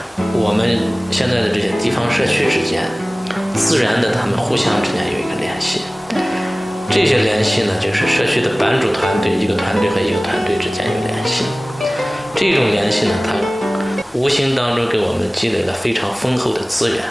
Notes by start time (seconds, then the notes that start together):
0.18 F#2 F#3 A3 E4 G#4
0.77 E4
1.71 A3 E4 G#4
1.88 C#3
2.26 D3
2.43 E3 B3 D4 G4
2.99 F#3
3.36 G3
3.54 A2 E3 C#4 E4 G4
4.09 B2
4.47 C#3
4.65 D3 F#3 C#4 E4 F#4
5.22 E4
6.15 C#4 E4 F#4
6.32 F#3
6.88 G#2 G#3 B3 D4 F#4
7.45 D4
8.00 C#3 F3 B3 E4 A4
8.59 E4 G4
9.03 A4
9.15 F#2 A3 C#4
9.59 C#5
9.73 A3 B4
10.12 A4
10.24 F4
10.30 F#2 F#4
10.86 A2 G#4
11.24 B2 A#4
11.41 C3 D#3 D#4 G4
11.81 D5
11.97 D3 C5
12.34 D#3 A#4
12.51 F3 A3 D#4 G4
12.90 D#4
13.06 A3 F4
13.34 G4
13.42 A4
13.61 G3 D4 F#4
13.98 C#5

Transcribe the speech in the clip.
我们现在的这些地方社区之间，自然的他们互相之间有一个联系。对。这些联系呢，就是社区的版主团队一个团队和一个团队之间有联系。这种联系呢，它无形当中给我们积累了非常丰厚的资源。